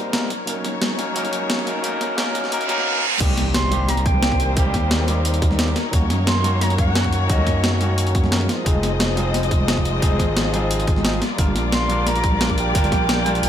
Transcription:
Already playing: tine electric piano G3 A#3 C4 D#4 A#4, string section G3 D#4 A#4 C5, riser
0.12 tine electric piano G3 A#3 C4 D#4 A#4, snare, closed hi-hat
0.30 string section F#3 D#4 C#5, closed hi-hat
0.46 tine electric piano F#3 A#3 C#4 D#4 A#4, closed hi-hat
0.65 snare, closed hi-hat
0.82 snare, closed hi-hat, high conga
0.97 tine electric piano F#3 A#3 C#4 D#4 A#4, closed hi-hat, high bongo
1.14 tine electric piano F#3 A#3 C#4 D#4 A#4, closed hi-hat
1.25 closed hi-hat, high bongo
1.33 closed hi-hat
1.50 snare, closed hi-hat
1.59 snare
1.65 tine electric piano F#3 A#3 C#4 D#4 A#4, closed hi-hat, high bongo
1.82 tine electric piano F#3 A#3 C#4 D#4 A#4, closed hi-hat
2.01 snare, closed hi-hat
2.16 tine electric piano F#3 A#3 C#4 D#4 A#4, snare, closed hi-hat, high conga
2.35 closed hi-hat, high bongo
2.44 snare
2.50 tine electric piano F#3 A#3 C#4 D#4 A#4, closed hi-hat, reverse cymbal
2.61 closed hi-hat
2.67 tine electric piano F#3 A#3 C#4 D#4 A#4, closed hi-hat, high bongo
2.78 snare
3.19 analog synth bass C2, tine electric piano D#3 G3 A#3 C4 G4, string section G3 D#4 A#4 C5, kick, closed hi-hat, crash, impact
3.30 high conga
3.37 snare, closed hi-hat
3.54 flute C6, snare, closed hi-hat
3.70 tine electric piano D#3 G3 A#3 C4 G4, closed hi-hat, high bongo, high conga
3.88 flute A#5, snare, closed hi-hat
3.97 closed hi-hat, high bongo
4.05 flute G5, kick, closed hi-hat
4.14 high conga
4.22 tine electric piano D#3 G3 A#3 C4 G4, snare, closed hi-hat
4.32 kick, snare
4.40 closed hi-hat, high bongo
4.55 analog synth bass C2, tine electric piano D#3 G3 A#3 C4 G4, flute G5, kick, closed hi-hat
4.66 high conga
4.74 analog synth bass D#2, kick, snare, closed hi-hat
4.91 snare, closed hi-hat
5.06 tine electric piano D#3 G3 A#3 C4 G4, closed hi-hat, high bongo, high conga
5.25 closed hi-hat
5.34 closed hi-hat
5.42 kick, closed hi-hat, high bongo
5.51 snare, high conga
5.58 tine electric piano D#3 G3 A#3 C4 G4, snare, closed hi-hat
5.68 snare
5.76 string section F#3 C#5, snare, closed hi-hat
5.91 analog synth bass D#2, tine electric piano D#3 F#3 A#3 C#4 F#4, kick, closed hi-hat
6.02 high conga
6.10 analog synth bass F#2, snare, closed hi-hat
6.27 flute C6, snare, closed hi-hat
6.42 tine electric piano D#3 F#3 A#3 C#4 F#4, closed hi-hat, high bongo, high conga
6.61 flute A#5, snare, closed hi-hat
6.70 closed hi-hat, high bongo
6.78 flute F#5, kick, closed hi-hat
6.87 high conga
6.94 tine electric piano D#3 F#3 A#3 C#4 F#4, snare, closed hi-hat
7.04 kick, snare
7.13 closed hi-hat, high bongo
7.27 analog synth bass D#2, tine electric piano D#3 F#3 A#3 C#4 F#4, flute D#5, kick, closed hi-hat
7.38 high conga
7.47 analog synth bass F#2, kick, snare, closed hi-hat
7.64 snare, closed hi-hat
7.79 tine electric piano D#3 F#3 A#3 C#4 F#4, closed hi-hat, high bongo, high conga
7.98 closed hi-hat
8.07 closed hi-hat
8.15 kick, closed hi-hat, high bongo
8.24 snare, high conga
8.31 tine electric piano F3 G#3 C4 D#4 A#4, snare, closed hi-hat
8.41 snare
8.49 string section G#3 F4 C5 D#5, snare, closed hi-hat
8.64 analog synth bass F1, tine electric piano F3 G#3 C4 D#4 G#4, kick, closed hi-hat
8.75 high conga
8.83 snare, closed hi-hat
9.00 snare, closed hi-hat
9.15 tine electric piano F3 G#3 C4 D#4 G#4, closed hi-hat, high bongo, high conga
9.34 snare, closed hi-hat
9.43 closed hi-hat, high bongo
9.51 kick, closed hi-hat
9.60 high conga
9.67 tine electric piano F3 G#3 C4 D#4 G#4, snare, closed hi-hat
9.77 kick, snare
9.85 closed hi-hat, high bongo
10.00 analog synth bass F1, tine electric piano F3 G#3 C4 D#4 G#4, kick, closed hi-hat
10.12 high conga
10.19 analog synth bass G#1, kick, snare, closed hi-hat
10.37 snare, closed hi-hat
10.51 tine electric piano F3 G#3 C4 D#4 G#4, closed hi-hat, high bongo, high conga
10.71 closed hi-hat
10.80 closed hi-hat
10.87 kick, closed hi-hat, high bongo
10.96 snare, high conga
11.04 tine electric piano F3 G#3 C4 D#4 G#4, snare, closed hi-hat
11.13 snare
11.22 string section G3 A#4 D5, snare, closed hi-hat
11.36 analog synth bass G1, tine electric piano G3 A#3 D4 F4 A#4, kick, closed hi-hat
11.48 high conga
11.56 analog synth bass A#1, snare, closed hi-hat
11.72 flute C6, snare, closed hi-hat
11.88 tine electric piano G3 A#3 D4 F4 A#4, closed hi-hat, high bongo, high conga
12.07 flute A#5, snare, closed hi-hat
12.16 closed hi-hat, high bongo
12.24 kick, closed hi-hat
12.32 high conga
12.40 tine electric piano G3 A#3 D4 F4 A#4, snare, closed hi-hat
12.50 kick, snare
12.58 flute G5, closed hi-hat, high bongo
12.73 analog synth bass G1, tine electric piano G3 A#3 D4 F4 A#4, kick, closed hi-hat
12.84 closed hi-hat, high conga
12.92 analog synth bass A#1, kick, snare, closed hi-hat
13.09 snare, closed hi-hat
13.24 tine electric piano G3 A#3 D4 F4 A#4, closed hi-hat, high bongo, high conga
13.35 closed hi-hat
13.43 analog synth bass A#1, closed hi-hat

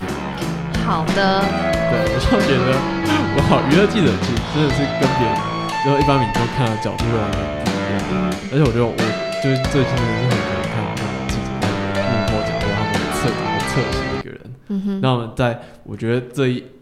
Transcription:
0.08 picked electric bass C#2, overdriven electric guitar A2 F#3, closed hi-hat
0.41 picked electric bass C#2, overdriven electric guitar A2 E3, closed hi-hat
0.74 picked electric bass A1, overdriven electric guitar A2 E3, kick, closed hi-hat
1.06 picked electric bass C#2, overdriven electric guitar A2 F#3, snare, closed hi-hat
1.39 picked electric bass E2, overdriven electric guitar A2 F#3, closed hi-hat
1.44 lead electric guitar E5 G5
1.59 lead electric guitar C#5 E5
1.73 picked electric bass A1, overdriven electric guitar A2 E3, kick, closed hi-hat
1.93 lead electric guitar G4 C5
2.05 picked electric bass C#2, overdriven electric guitar A2 E3, kick, closed hi-hat
2.26 lead electric guitar G4 C5
2.37 picked electric bass E2, overdriven electric guitar A2 F#3, snare, closed hi-hat
2.59 lead electric guitar F#4 A4
2.70 picked electric bass C#2, overdriven electric guitar A2 F#3, closed hi-hat
2.76 lead electric guitar C#4 E4
3.03 picked electric bass G1, overdriven electric guitar A2 E3, closed hi-hat
3.09 lead electric guitar C#4 E4
3.37 picked electric bass C#2, overdriven electric guitar A2 E3, kick, closed hi-hat
3.70 picked electric bass E2, overdriven electric guitar A2 F#3, snare, closed hi-hat
4.03 picked electric bass F#2, overdriven electric guitar A2 F#3, snare
4.22 snare
4.37 picked electric bass A1, kick, crash
4.70 lead electric guitar E5, kick, ride
5.01 picked electric bass D2, snare, ride
5.05 lead electric guitar A5
5.34 picked electric bass A1, ride
5.39 lead electric guitar C#6
5.69 lead electric guitar A5, ride
6.01 kick, ride
6.34 snare, ride
6.67 ride
6.99 picked electric bass D2, kick, ride
7.33 kick, ride
7.66 picked electric bass G2, snare, ride
7.99 picked electric bass D2, ride
8.32 ride
8.65 kick, ride
8.98 lead electric guitar E5, snare, ride
9.32 ride
9.64 picked electric bass A1, lead electric guitar C#5, kick, ride
9.97 lead electric guitar B4, kick, ride
10.29 picked electric bass D2, lead electric guitar C#5, snare, ride
10.63 picked electric bass A1, ride
10.95 picked electric bass C2, ride
11.29 kick, ride
11.62 picked electric bass G2, snare, ride
11.95 lead electric guitar E5, ride
12.28 picked electric bass A1, kick, ride
12.61 lead electric guitar B4, kick, ride
12.78 lead electric guitar A4
12.94 picked electric bass D2, snare, ride
13.11 lead electric guitar F#4
13.27 picked electric bass A1, ride
13.45 lead electric guitar A4
13.60 picked electric bass C2, lead electric guitar G4, ride
13.92 kick, ride

